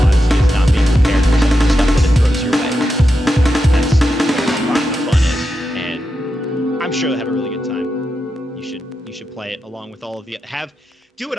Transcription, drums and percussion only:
0.03 kick
0.12 ride
0.31 snare, ride
0.40 kick
0.49 ride
0.68 kick, ride
0.77 snare
0.86 ride
0.96 kick
1.05 snare, ride
1.14 snare
1.23 ride
1.33 snare
1.42 snare, ride
1.51 snare, ride
1.60 snare, ride
1.70 snare, ride
1.79 snare, ride
1.88 snare, ride
1.97 kick, open hi-hat
2.16 kick, ride
2.25 ride
2.35 ride
2.53 snare, ride
2.72 ride
2.81 snare
2.90 ride
2.99 kick
3.08 ride
3.27 snare, ride
3.36 kick
3.46 snare, ride
3.55 snare, ride
3.64 kick, ride
3.74 snare
3.83 ride
3.92 kick
4.01 snare, ride
4.11 snare
4.20 snare, ride
4.29 snare, ride
4.38 snare, ride
4.48 snare, ride
4.57 ride
4.75 snare, ride
4.94 ride
5.12 kick, crash

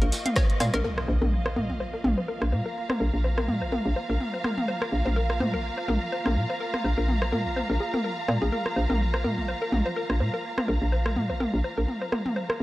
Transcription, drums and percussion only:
0.02 closed hi-hat
0.12 snare, open hi-hat, tambourine
0.26 closed hi-hat, high tom
0.36 kick, cross-stick, snare, closed hi-hat, tambourine
0.50 closed hi-hat
0.60 cross-stick, open hi-hat, mid tom, tambourine
0.74 cross-stick, closed hi-hat, high tom
0.84 high tom
0.98 cross-stick
1.22 high tom
1.46 cross-stick
1.56 mid tom
1.70 high tom
2.04 mid tom, high tom
2.42 cross-stick
2.52 high tom
2.90 cross-stick, high tom
3.38 cross-stick, high tom
3.48 mid tom
3.72 high tom
4.20 high tom
4.44 cross-stick, mid tom
4.58 high tom
4.82 cross-stick
5.06 high tom
5.30 cross-stick
5.40 mid tom, high tom
5.88 mid tom, high tom
6.26 cross-stick, high tom
6.74 cross-stick, high tom
7.08 high tom
7.22 cross-stick
7.32 mid tom
7.56 high tom
7.94 high tom
8.28 cross-stick, mid tom
8.42 high tom
8.52 high tom
8.66 cross-stick
8.90 high tom
9.14 cross-stick
9.25 mid tom
9.38 high tom
9.72 mid tom, high tom
10.10 cross-stick
10.20 high tom
10.58 cross-stick, high tom
11.06 cross-stick, high tom
11.16 mid tom
11.40 high tom
11.88 high tom
12.12 cross-stick, mid tom
12.26 high tom
12.50 cross-stick

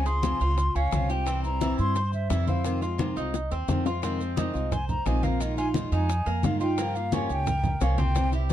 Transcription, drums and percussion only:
0.06 high bongo, high conga, maracas
0.23 high bongo, high conga, maracas
0.41 high conga, maracas
0.58 high bongo, high conga, maracas
0.75 high bongo, high conga, maracas
0.92 high bongo, low bongo, high conga, maracas
1.10 high bongo, high conga, maracas
1.27 high bongo, high conga, maracas
1.44 high conga, maracas
1.61 high bongo, high conga, maracas
1.78 high conga, maracas
1.95 high bongo, high conga, maracas
2.13 high conga, maracas
2.30 high bongo, low bongo, high conga, maracas
2.48 high conga, maracas
2.65 high bongo, high conga, maracas
2.82 high bongo, high conga, maracas
2.99 high bongo, high conga, maracas
3.16 high conga, maracas
3.34 high bongo, high conga, maracas
3.51 low bongo, high conga, maracas
3.68 low bongo, high conga, maracas
3.86 low bongo, high conga, maracas
4.03 high bongo, high conga, maracas
4.20 high conga, maracas
4.37 high bongo, high conga, maracas
4.55 high conga, maracas
4.72 high bongo, high conga, low conga, maracas
4.89 high conga, low conga, maracas
5.06 high bongo, low bongo, high conga, maracas
5.23 high conga, maracas
5.40 high bongo, high conga, maracas
5.57 high bongo, high conga, maracas
5.74 high bongo, high conga, maracas
5.92 high conga, maracas
6.09 high bongo, high conga, maracas
6.26 high bongo, high conga, maracas
6.43 high bongo, low bongo, high conga, maracas
6.60 high bongo, high conga, maracas
6.78 high bongo, high conga, maracas
6.95 high conga, maracas
7.12 high bongo, high conga, maracas
7.29 high conga, maracas
7.47 high bongo, high conga, low conga, maracas
7.64 high conga, low conga, maracas
7.81 high bongo, low bongo, high conga, maracas
7.98 high conga, maracas
8.15 high bongo, high conga, maracas
8.32 high bongo, maracas
8.50 maracas

